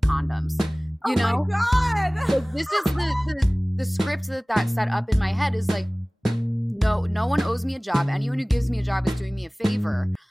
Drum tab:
HH |x-x-x-|x-x-x-|x-x-x-|x-x-x-|
SD |--o-o-|--o-o-|--o-o-|--o-o-|
BD |o-----|o-----|o-----|o-----|

HH |x-x-x-|x-x-x-|
SD |--o-o-|--o-o-|
BD |o-----|o-----|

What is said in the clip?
condoms. You oh know? god! like this is the the the script that that set up in my head is like no no one owes me a job. Anyone who gives me a job is doing me a favor.